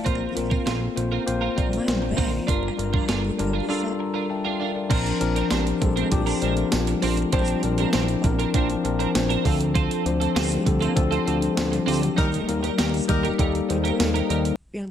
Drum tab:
CC |----------------|----------------|x---------------|----------------|
HH |x-x-x-x-x-xxx-o-|x-x-x-x---------|xxxxxxxxxxxxxxox|xxxxxxxxxxxxxxox|
TB |----------------|----------------|----x-------x---|----x-------x---|
SD |----o-------o---|----o-----------|----o-------o---|----o-------o---|
BD |o--o------o---o-|o--o------------|o-----o-o-------|o-----o-o-----o-|

CC |----------------|----------------|
HH |xxxxxxxxxxxxxxox|xxxxxxxxxxxxxxxx|
TB |----x-------x---|----x-------x---|
SD |----o-------o---|----o-------o---|
BD |o-----o-o-------|o-----o-o-------|